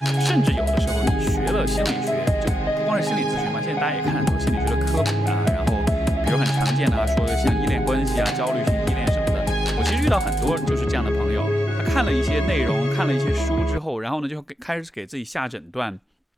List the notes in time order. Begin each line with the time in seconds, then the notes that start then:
Already playing: C#3 E3 G#3 C#4 E4 G#4 G#5
0.07 clap, closed hi-hat
0.14 F#5, closed hi-hat
0.21 closed hi-hat
0.27 G#5, clap, closed hi-hat
0.47 C#2, kick, closed hi-hat
0.57 E5
0.67 E5, closed hi-hat
0.77 C#2, kick
0.87 F#5, open hi-hat
0.97 C2
1.02 C3 D#3
1.07 G#1 D#3 G#3 C4 D#4 G#5, kick, closed hi-hat
1.13 G#4
1.27 G#1, kick, closed hi-hat
1.37 F#5
1.47 G#5, closed hi-hat
1.67 closed hi-hat, open hi-hat
1.77 D#5, closed hi-hat
1.87 F#5, clap, closed hi-hat
2.07 E5, closed hi-hat
2.27 G#1 D#5, kick, closed hi-hat
2.47 G#1 F#5, kick, closed hi-hat
2.67 D#5
2.97 D#5
3.07 G#5
3.37 F#5
3.47 G#5
3.77 F#5
4.04 C3 D#3 G#3 G#5
4.08 D#4 G#4
4.22 C#3 E3
4.27 C#2 E3 G#3 C#4 E4 G#5, kick, closed hi-hat
4.33 G#4
4.47 C#2, kick, closed hi-hat
4.57 F#5
4.67 G#5, closed hi-hat
4.87 closed hi-hat, open hi-hat
4.97 G#2 E5, closed hi-hat
5.07 G#5, clap, closed hi-hat
5.27 F#5, closed hi-hat
5.47 C#2 E5, kick, closed hi-hat
5.67 C#2 G#5, kick, closed hi-hat
5.87 C#2 E5, kick, closed hi-hat
6.07 C#2, kick, closed hi-hat
6.17 E5
6.27 C#3 G#5, closed hi-hat
6.47 clap, closed hi-hat
6.54 F#5, closed hi-hat
6.61 closed hi-hat
6.67 G#5, clap, closed hi-hat
6.87 C#2, kick, closed hi-hat
6.97 E5
7.07 E5, closed hi-hat
7.17 C#2, kick
7.27 F#5, open hi-hat
7.37 C2
7.43 C3 D#3
7.47 G#1 D#3 G#3 C4 D#4 G#4 G#5, kick, closed hi-hat
7.53 G#4
7.67 G#1, kick, closed hi-hat
7.77 F#5
7.87 G#5, closed hi-hat
8.07 closed hi-hat, open hi-hat
8.17 D#5, closed hi-hat
8.27 F#5, clap, closed hi-hat
8.47 E5, closed hi-hat
8.67 G#1 D#5, kick, closed hi-hat
8.87 G#1 F#5, kick, closed hi-hat
9.07 G#1 D#5, kick, closed hi-hat
9.27 G#1, kick, closed hi-hat
9.38 D#5
9.47 G#1 G#5, closed hi-hat
9.67 clap, closed hi-hat
9.77 D#2 F#5
9.87 G#5, clap, closed hi-hat
9.92 closed hi-hat
9.97 closed hi-hat
10.02 closed hi-hat
10.07 G#1, kick, closed hi-hat
10.14 F#5, closed hi-hat
10.21 closed hi-hat
10.27 closed hi-hat
10.32 closed hi-hat
10.37 closed hi-hat
10.42 C3 D#3, closed hi-hat
10.47 G#3 D#4 G#4 G#5, closed hi-hat
10.57 closed hi-hat
10.62 C#3 E3
10.67 C#2 G#3 E4 G#4 C#5 E5 C#6
10.73 G#4
10.87 C#2
10.97 F#4
11.08 G#4
11.37 G#2 E4
11.47 G#4
11.68 F#4
11.87 C#2 E4
12.07 C#2 G#4
12.27 C#2 E4
12.48 C#2
12.58 E4
12.68 C#3 G#4
12.98 F#4
13.07 G#4
13.27 C#2
13.37 E4
13.47 E4
13.57 C#2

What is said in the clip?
甚至有的时候你学了心理学，就不光是心理咨询嘛。现在大家也看很多心理学的科普呀，然后比如很常见的啊，说的像依恋关系啊、焦虑型依恋什么的。我其实遇到很多就是这样的朋友，他看了一些内容，看了一些书之后，然后呢就给开始给自己下诊断，